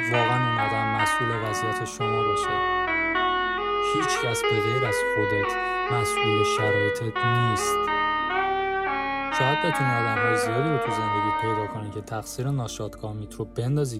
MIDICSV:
0, 0, Header, 1, 2, 480
1, 0, Start_track
1, 0, Key_signature, 5, "minor"
1, 0, Tempo, 427960
1, 1758, Time_signature, 4, 2, 24, 8
1, 13927, End_track
2, 0, Start_track
2, 0, Title_t, "Tenor saxophone"
2, 0, Program_c, 0, 66
2, 0, Note_on_c, 0, 64, 93
2, 145, Note_off_c, 0, 64, 0
2, 152, Note_on_c, 0, 63, 90
2, 599, Note_off_c, 0, 63, 0
2, 652, Note_on_c, 0, 61, 92
2, 1090, Note_off_c, 0, 61, 0
2, 1113, Note_on_c, 0, 63, 96
2, 1492, Note_on_c, 0, 65, 68
2, 1509, Note_off_c, 0, 63, 0
2, 1604, Note_on_c, 0, 66, 94
2, 1621, Note_off_c, 0, 65, 0
2, 2078, Note_off_c, 0, 66, 0
2, 2246, Note_on_c, 0, 68, 91
2, 2731, Note_on_c, 0, 66, 92
2, 2747, Note_off_c, 0, 68, 0
2, 3203, Note_off_c, 0, 66, 0
2, 3219, Note_on_c, 0, 64, 90
2, 3501, Note_off_c, 0, 64, 0
2, 3531, Note_on_c, 0, 66, 99
2, 4014, Note_on_c, 0, 68, 100
2, 4031, Note_off_c, 0, 66, 0
2, 4492, Note_on_c, 0, 66, 93
2, 4508, Note_off_c, 0, 68, 0
2, 4661, Note_on_c, 0, 70, 94
2, 4678, Note_off_c, 0, 66, 0
2, 4964, Note_off_c, 0, 70, 0
2, 4974, Note_on_c, 0, 68, 96
2, 5446, Note_on_c, 0, 71, 100
2, 5463, Note_off_c, 0, 68, 0
2, 6103, Note_on_c, 0, 66, 96
2, 6119, Note_off_c, 0, 71, 0
2, 6578, Note_on_c, 0, 68, 102
2, 6595, Note_off_c, 0, 66, 0
2, 6883, Note_off_c, 0, 68, 0
2, 6914, Note_on_c, 0, 68, 104
2, 7377, Note_on_c, 0, 71, 103
2, 7394, Note_off_c, 0, 68, 0
2, 7760, Note_off_c, 0, 71, 0
2, 8024, Note_on_c, 0, 66, 95
2, 8511, Note_on_c, 0, 68, 92
2, 8528, Note_off_c, 0, 66, 0
2, 8810, Note_off_c, 0, 68, 0
2, 8829, Note_on_c, 0, 63, 96
2, 9259, Note_off_c, 0, 63, 0
2, 9307, Note_on_c, 0, 67, 104
2, 9953, Note_on_c, 0, 61, 89
2, 9970, Note_off_c, 0, 67, 0
2, 10417, Note_off_c, 0, 61, 0
2, 10443, Note_on_c, 0, 63, 96
2, 10911, Note_on_c, 0, 61, 92
2, 10928, Note_off_c, 0, 63, 0
2, 11376, Note_off_c, 0, 61, 0
2, 11396, Note_on_c, 0, 59, 94
2, 11708, Note_on_c, 0, 58, 87
2, 11725, Note_off_c, 0, 59, 0
2, 12184, Note_on_c, 0, 63, 95
2, 12200, Note_off_c, 0, 58, 0
2, 13131, Note_off_c, 0, 63, 0
2, 13927, End_track
0, 0, End_of_file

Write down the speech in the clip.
واقعا اون آدم مسئول وضعیت شما باشه. هیچ کس به غیر از خودت مسئول شرایطت نیست. شاید بتونی آدم های زیادی رو تو زندگی پیدا کنی که تقصیر ناشادکامیت رو بندازی